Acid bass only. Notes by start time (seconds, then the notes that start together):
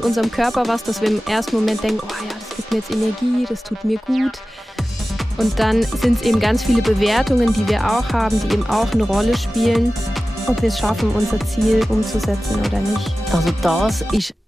0.03 G3
0.23 G#3
0.34 G3
0.54 G#3
0.65 G3
0.85 G#3
0.96 G3
1.16 G#3
1.27 G3
1.48 G#3
1.58 G3
1.79 G#3
1.89 G3
2.10 G#3
2.20 G3
2.41 G#3
2.51 G3
2.72 G#3
2.82 G3
3.03 G#3
3.13 G3
3.34 G#3
3.44 G3
3.65 G#3
3.75 G3
3.96 G#3
4.06 G3
4.16 G#3
4.27 G3
4.37 G3
4.58 G3
4.68 G3
4.79 G3
4.99 G#3
5.10 G3
5.30 G#3
5.41 G3
5.61 G#3
5.72 G3
5.92 G#3
6.03 G3
6.23 G#3
6.34 G3
6.54 G#3
6.65 G3
6.85 G#3
6.96 G3
7.16 G#3
7.27 G3
7.48 G#3
7.58 G3
7.79 G#3
7.89 G3
8.10 G#3
8.20 G3
8.41 G#3
8.51 G3
8.72 G#3
8.82 G3
9.03 G#3
9.13 G3
9.34 G#3
9.44 G3
9.65 G#3
9.75 G3
9.96 G#3
10.06 G3
10.27 G#3
10.37 G3
10.58 G#3
10.68 G3
10.89 F3
10.99 G3
11.20 A#3
11.30 G3
11.41 G3
11.61 G#3
11.72 G3
11.92 G#3
12.03 G3
12.23 G#3
12.34 G3
12.54 G#3
12.65 G3
12.85 G#3
12.96 G3
13.16 G#3
13.27 G3
13.48 G#3
13.58 G3
13.79 G#3
13.89 G3
14.10 G#3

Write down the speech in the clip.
unserem Körper was, dass wir im ersten Moment denken, oh ja, das gibt mir jetzt Energie, das tut mir gut. Und dann sind es eben ganz viele Bewertungen, die wir auch haben, die eben auch eine Rolle spielen, ob wir es schaffen, unser Ziel umzusetzen oder nicht. Also das ist